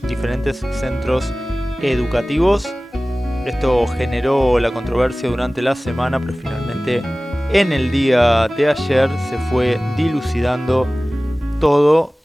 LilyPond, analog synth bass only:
\new Staff \with { instrumentName = "Analog synth bass" } { \clef bass \time 5/4 \key a \lydian \tempo 4 = 103 a,,4 fis,,8 cis,16 cis,16 a,,16 r16 fis,,8 r16 a,,8 r16 a,,8 r8 | b,,4 gis,,8 dis,16 dis,16 b,,16 r16 gis,,8 r16 b,,8 r16 b,,8 r8 | e,4 cis,8 gis,16 gis,16 e,16 r16 cis,8 r16 e,8 r16 e,8 r8 | fis,4 dis,8 a,16 a,16 fis,16 r16 dis,8 r16 fis,16 cis,8 b,,8 a,,8 | }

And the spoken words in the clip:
diferentes centros educativos. Esto generó la controversia durante la semana, pero finalmente en el día de ayer se fue dilucidando todo